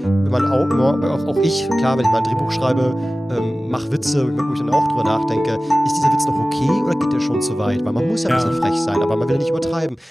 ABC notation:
X:1
M:6/8
L:1/8
Q:3/8=61
K:Amix
V:1 name="Music box"
z e' d'3 _b | a4 z2 | z d' a b2 a | a2 b d'2 z |
z e' ^g b3 |]
V:2 name="Nylon-string guitar"
G,, D, _B, D G B, | A,, E, C E A C | D, A, D E A D | D, A, B, D F B, |
E, B, E ^G B E |]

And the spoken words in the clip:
Wenn man auch, immer, auch, auch ich, klar, wenn ich mal ein Drehbuch schreibe, ähm, mache Witze, wo ich dann auch drüber nachdenke, ist dieser Witz noch okay oder geht der schon zu weit? Weil man muss ja ein Ja. bisschen frech sein, aber man will ja nicht übertreiben.